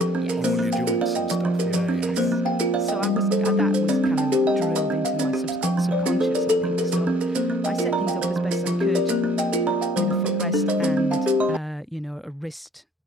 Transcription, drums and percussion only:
0, 0, Header, 1, 2, 480
1, 0, Start_track
1, 0, Key_signature, -2, "major"
1, 0, Tempo, 288878
1, 726, Time_signature, 12, 3, 24, 8
1, 19221, End_track
2, 0, Start_track
2, 0, Title_t, "Drums"
2, 7, Note_on_c, 9, 70, 70
2, 173, Note_off_c, 9, 70, 0
2, 485, Note_on_c, 9, 70, 63
2, 651, Note_off_c, 9, 70, 0
2, 734, Note_on_c, 9, 70, 70
2, 900, Note_off_c, 9, 70, 0
2, 1200, Note_on_c, 9, 70, 53
2, 1366, Note_off_c, 9, 70, 0
2, 1448, Note_on_c, 9, 70, 75
2, 1615, Note_off_c, 9, 70, 0
2, 1911, Note_on_c, 9, 70, 64
2, 2077, Note_off_c, 9, 70, 0
2, 2154, Note_on_c, 9, 70, 75
2, 2320, Note_off_c, 9, 70, 0
2, 2650, Note_on_c, 9, 70, 66
2, 2816, Note_off_c, 9, 70, 0
2, 2876, Note_on_c, 9, 70, 74
2, 3042, Note_off_c, 9, 70, 0
2, 3364, Note_on_c, 9, 70, 59
2, 3530, Note_off_c, 9, 70, 0
2, 3592, Note_on_c, 9, 70, 74
2, 3758, Note_off_c, 9, 70, 0
2, 4311, Note_on_c, 9, 70, 72
2, 4477, Note_off_c, 9, 70, 0
2, 4789, Note_on_c, 9, 70, 57
2, 4956, Note_off_c, 9, 70, 0
2, 5034, Note_on_c, 9, 70, 80
2, 5200, Note_off_c, 9, 70, 0
2, 5511, Note_on_c, 9, 70, 65
2, 5677, Note_off_c, 9, 70, 0
2, 5736, Note_on_c, 9, 70, 63
2, 5902, Note_off_c, 9, 70, 0
2, 6217, Note_on_c, 9, 70, 53
2, 6383, Note_off_c, 9, 70, 0
2, 6454, Note_on_c, 9, 70, 67
2, 6621, Note_off_c, 9, 70, 0
2, 6937, Note_on_c, 9, 70, 54
2, 7103, Note_off_c, 9, 70, 0
2, 7184, Note_on_c, 9, 70, 71
2, 7351, Note_off_c, 9, 70, 0
2, 7670, Note_on_c, 9, 70, 60
2, 7836, Note_off_c, 9, 70, 0
2, 7901, Note_on_c, 9, 70, 67
2, 8068, Note_off_c, 9, 70, 0
2, 8397, Note_on_c, 9, 70, 72
2, 8563, Note_off_c, 9, 70, 0
2, 8626, Note_on_c, 9, 70, 64
2, 8793, Note_off_c, 9, 70, 0
2, 9103, Note_on_c, 9, 70, 62
2, 9269, Note_off_c, 9, 70, 0
2, 9348, Note_on_c, 9, 70, 76
2, 9514, Note_off_c, 9, 70, 0
2, 10071, Note_on_c, 9, 70, 78
2, 10237, Note_off_c, 9, 70, 0
2, 10547, Note_on_c, 9, 70, 63
2, 10713, Note_off_c, 9, 70, 0
2, 10786, Note_on_c, 9, 70, 72
2, 10953, Note_off_c, 9, 70, 0
2, 11267, Note_on_c, 9, 70, 66
2, 11433, Note_off_c, 9, 70, 0
2, 11499, Note_on_c, 9, 70, 69
2, 11665, Note_off_c, 9, 70, 0
2, 11974, Note_on_c, 9, 70, 57
2, 12140, Note_off_c, 9, 70, 0
2, 12213, Note_on_c, 9, 70, 65
2, 12379, Note_off_c, 9, 70, 0
2, 12702, Note_on_c, 9, 70, 52
2, 12868, Note_off_c, 9, 70, 0
2, 12935, Note_on_c, 9, 70, 65
2, 13101, Note_off_c, 9, 70, 0
2, 13425, Note_on_c, 9, 70, 59
2, 13591, Note_off_c, 9, 70, 0
2, 13667, Note_on_c, 9, 70, 79
2, 13833, Note_off_c, 9, 70, 0
2, 14143, Note_on_c, 9, 70, 69
2, 14310, Note_off_c, 9, 70, 0
2, 14395, Note_on_c, 9, 70, 76
2, 14561, Note_off_c, 9, 70, 0
2, 14873, Note_on_c, 9, 70, 65
2, 15039, Note_off_c, 9, 70, 0
2, 15100, Note_on_c, 9, 70, 87
2, 15266, Note_off_c, 9, 70, 0
2, 15587, Note_on_c, 9, 70, 66
2, 15753, Note_off_c, 9, 70, 0
2, 15836, Note_on_c, 9, 70, 72
2, 16002, Note_off_c, 9, 70, 0
2, 16321, Note_on_c, 9, 70, 60
2, 16487, Note_off_c, 9, 70, 0
2, 16563, Note_on_c, 9, 70, 71
2, 16729, Note_off_c, 9, 70, 0
2, 17048, Note_on_c, 9, 70, 55
2, 17214, Note_off_c, 9, 70, 0
2, 17282, Note_on_c, 9, 70, 53
2, 17448, Note_off_c, 9, 70, 0
2, 17767, Note_on_c, 9, 70, 48
2, 17933, Note_off_c, 9, 70, 0
2, 18005, Note_on_c, 9, 70, 60
2, 18171, Note_off_c, 9, 70, 0
2, 18496, Note_on_c, 9, 70, 46
2, 18662, Note_off_c, 9, 70, 0
2, 18734, Note_on_c, 9, 70, 56
2, 18900, Note_off_c, 9, 70, 0
2, 19221, End_track
0, 0, End_of_file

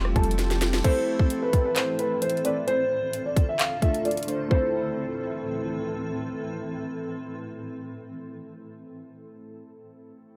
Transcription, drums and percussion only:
0, 0, Header, 1, 2, 480
1, 0, Start_track
1, 0, Key_signature, 0, "minor"
1, 0, Tempo, 458015
1, 886, Time_signature, 4, 2, 24, 8
1, 10857, End_track
2, 0, Start_track
2, 0, Title_t, "Drums"
2, 52, Note_on_c, 9, 37, 87
2, 157, Note_off_c, 9, 37, 0
2, 166, Note_on_c, 9, 36, 94
2, 166, Note_on_c, 9, 42, 42
2, 246, Note_off_c, 9, 42, 0
2, 246, Note_on_c, 9, 42, 55
2, 271, Note_off_c, 9, 36, 0
2, 325, Note_off_c, 9, 42, 0
2, 325, Note_on_c, 9, 42, 66
2, 405, Note_off_c, 9, 42, 0
2, 405, Note_on_c, 9, 38, 63
2, 405, Note_on_c, 9, 42, 74
2, 510, Note_off_c, 9, 38, 0
2, 510, Note_off_c, 9, 42, 0
2, 533, Note_on_c, 9, 38, 70
2, 533, Note_on_c, 9, 42, 45
2, 638, Note_off_c, 9, 38, 0
2, 638, Note_off_c, 9, 42, 0
2, 646, Note_on_c, 9, 38, 96
2, 646, Note_on_c, 9, 42, 69
2, 751, Note_off_c, 9, 38, 0
2, 751, Note_off_c, 9, 42, 0
2, 773, Note_on_c, 9, 38, 103
2, 878, Note_off_c, 9, 38, 0
2, 885, Note_on_c, 9, 42, 65
2, 885, Note_on_c, 9, 49, 89
2, 886, Note_on_c, 9, 36, 107
2, 989, Note_off_c, 9, 49, 0
2, 990, Note_off_c, 9, 36, 0
2, 990, Note_off_c, 9, 42, 0
2, 1252, Note_on_c, 9, 36, 91
2, 1357, Note_off_c, 9, 36, 0
2, 1364, Note_on_c, 9, 42, 72
2, 1469, Note_off_c, 9, 42, 0
2, 1605, Note_on_c, 9, 36, 90
2, 1606, Note_on_c, 9, 42, 72
2, 1710, Note_off_c, 9, 36, 0
2, 1711, Note_off_c, 9, 42, 0
2, 1844, Note_on_c, 9, 42, 79
2, 1845, Note_on_c, 9, 39, 118
2, 1949, Note_off_c, 9, 42, 0
2, 1950, Note_off_c, 9, 39, 0
2, 2084, Note_on_c, 9, 42, 61
2, 2189, Note_off_c, 9, 42, 0
2, 2325, Note_on_c, 9, 42, 71
2, 2406, Note_off_c, 9, 42, 0
2, 2406, Note_on_c, 9, 42, 56
2, 2486, Note_off_c, 9, 42, 0
2, 2486, Note_on_c, 9, 42, 40
2, 2565, Note_off_c, 9, 42, 0
2, 2565, Note_on_c, 9, 42, 66
2, 2670, Note_off_c, 9, 42, 0
2, 2805, Note_on_c, 9, 42, 61
2, 2910, Note_off_c, 9, 42, 0
2, 3284, Note_on_c, 9, 42, 71
2, 3389, Note_off_c, 9, 42, 0
2, 3526, Note_on_c, 9, 36, 93
2, 3528, Note_on_c, 9, 42, 71
2, 3631, Note_off_c, 9, 36, 0
2, 3633, Note_off_c, 9, 42, 0
2, 3766, Note_on_c, 9, 42, 81
2, 3767, Note_on_c, 9, 39, 116
2, 3871, Note_off_c, 9, 42, 0
2, 3872, Note_off_c, 9, 39, 0
2, 4006, Note_on_c, 9, 36, 87
2, 4006, Note_on_c, 9, 42, 52
2, 4111, Note_off_c, 9, 36, 0
2, 4111, Note_off_c, 9, 42, 0
2, 4134, Note_on_c, 9, 42, 53
2, 4239, Note_off_c, 9, 42, 0
2, 4246, Note_on_c, 9, 42, 44
2, 4309, Note_off_c, 9, 42, 0
2, 4309, Note_on_c, 9, 42, 51
2, 4374, Note_off_c, 9, 42, 0
2, 4374, Note_on_c, 9, 42, 62
2, 4430, Note_off_c, 9, 42, 0
2, 4430, Note_on_c, 9, 42, 70
2, 4488, Note_off_c, 9, 42, 0
2, 4488, Note_on_c, 9, 42, 67
2, 4592, Note_off_c, 9, 42, 0
2, 4726, Note_on_c, 9, 36, 95
2, 4831, Note_off_c, 9, 36, 0
2, 10857, End_track
0, 0, End_of_file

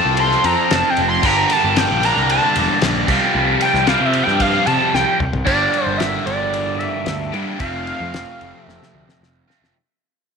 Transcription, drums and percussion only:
0, 0, Header, 1, 2, 480
1, 0, Start_track
1, 0, Tempo, 527704
1, 1122, Time_signature, 4, 2, 24, 8
1, 4966, Tempo, 537634
1, 9347, End_track
2, 0, Start_track
2, 0, Title_t, "Drums"
2, 154, Note_on_c, 9, 51, 110
2, 245, Note_off_c, 9, 51, 0
2, 284, Note_on_c, 9, 38, 36
2, 375, Note_off_c, 9, 38, 0
2, 401, Note_on_c, 9, 51, 86
2, 492, Note_off_c, 9, 51, 0
2, 642, Note_on_c, 9, 51, 114
2, 648, Note_on_c, 9, 38, 117
2, 733, Note_off_c, 9, 51, 0
2, 739, Note_off_c, 9, 38, 0
2, 879, Note_on_c, 9, 51, 78
2, 970, Note_off_c, 9, 51, 0
2, 1117, Note_on_c, 9, 49, 113
2, 1122, Note_on_c, 9, 36, 120
2, 1208, Note_off_c, 9, 49, 0
2, 1212, Note_off_c, 9, 36, 0
2, 1361, Note_on_c, 9, 51, 87
2, 1452, Note_off_c, 9, 51, 0
2, 1603, Note_on_c, 9, 51, 123
2, 1610, Note_on_c, 9, 38, 127
2, 1694, Note_off_c, 9, 51, 0
2, 1701, Note_off_c, 9, 38, 0
2, 1847, Note_on_c, 9, 51, 89
2, 1854, Note_on_c, 9, 38, 38
2, 1938, Note_off_c, 9, 51, 0
2, 1945, Note_off_c, 9, 38, 0
2, 2087, Note_on_c, 9, 51, 124
2, 2178, Note_off_c, 9, 51, 0
2, 2325, Note_on_c, 9, 51, 87
2, 2416, Note_off_c, 9, 51, 0
2, 2561, Note_on_c, 9, 51, 114
2, 2567, Note_on_c, 9, 38, 116
2, 2652, Note_off_c, 9, 51, 0
2, 2658, Note_off_c, 9, 38, 0
2, 2803, Note_on_c, 9, 49, 102
2, 2804, Note_on_c, 9, 36, 107
2, 2894, Note_off_c, 9, 49, 0
2, 2895, Note_off_c, 9, 36, 0
2, 3281, Note_on_c, 9, 51, 81
2, 3372, Note_off_c, 9, 51, 0
2, 3407, Note_on_c, 9, 38, 37
2, 3498, Note_off_c, 9, 38, 0
2, 3519, Note_on_c, 9, 51, 105
2, 3525, Note_on_c, 9, 38, 124
2, 3610, Note_off_c, 9, 51, 0
2, 3616, Note_off_c, 9, 38, 0
2, 3761, Note_on_c, 9, 51, 73
2, 3852, Note_off_c, 9, 51, 0
2, 3890, Note_on_c, 9, 38, 39
2, 3981, Note_off_c, 9, 38, 0
2, 4002, Note_on_c, 9, 51, 111
2, 4003, Note_on_c, 9, 36, 86
2, 4093, Note_off_c, 9, 51, 0
2, 4094, Note_off_c, 9, 36, 0
2, 4245, Note_on_c, 9, 51, 82
2, 4336, Note_off_c, 9, 51, 0
2, 4500, Note_on_c, 9, 38, 69
2, 4591, Note_off_c, 9, 38, 0
2, 4732, Note_on_c, 9, 45, 96
2, 4823, Note_off_c, 9, 45, 0
2, 4852, Note_on_c, 9, 43, 100
2, 4943, Note_off_c, 9, 43, 0
2, 4972, Note_on_c, 9, 57, 89
2, 4973, Note_on_c, 9, 36, 104
2, 5062, Note_off_c, 9, 36, 0
2, 5062, Note_off_c, 9, 57, 0
2, 5213, Note_on_c, 9, 51, 61
2, 5302, Note_off_c, 9, 51, 0
2, 5448, Note_on_c, 9, 51, 80
2, 5454, Note_on_c, 9, 38, 96
2, 5537, Note_off_c, 9, 51, 0
2, 5544, Note_off_c, 9, 38, 0
2, 5688, Note_on_c, 9, 51, 60
2, 5777, Note_off_c, 9, 51, 0
2, 5927, Note_on_c, 9, 51, 78
2, 6016, Note_off_c, 9, 51, 0
2, 6167, Note_on_c, 9, 51, 56
2, 6256, Note_off_c, 9, 51, 0
2, 6395, Note_on_c, 9, 51, 73
2, 6402, Note_on_c, 9, 38, 102
2, 6485, Note_off_c, 9, 51, 0
2, 6491, Note_off_c, 9, 38, 0
2, 6643, Note_on_c, 9, 51, 49
2, 6732, Note_off_c, 9, 51, 0
2, 6875, Note_on_c, 9, 51, 72
2, 6878, Note_on_c, 9, 36, 98
2, 6964, Note_off_c, 9, 51, 0
2, 6968, Note_off_c, 9, 36, 0
2, 7118, Note_on_c, 9, 51, 50
2, 7207, Note_off_c, 9, 51, 0
2, 7358, Note_on_c, 9, 51, 68
2, 7364, Note_on_c, 9, 38, 95
2, 7447, Note_off_c, 9, 51, 0
2, 7453, Note_off_c, 9, 38, 0
2, 7600, Note_on_c, 9, 51, 47
2, 7689, Note_off_c, 9, 51, 0
2, 7849, Note_on_c, 9, 38, 50
2, 7939, Note_off_c, 9, 38, 0
2, 7973, Note_on_c, 9, 38, 45
2, 8062, Note_off_c, 9, 38, 0
2, 8206, Note_on_c, 9, 38, 52
2, 8295, Note_off_c, 9, 38, 0
2, 8333, Note_on_c, 9, 38, 60
2, 8423, Note_off_c, 9, 38, 0
2, 8574, Note_on_c, 9, 38, 68
2, 8663, Note_off_c, 9, 38, 0
2, 8697, Note_on_c, 9, 38, 66
2, 8786, Note_off_c, 9, 38, 0
2, 9347, End_track
0, 0, End_of_file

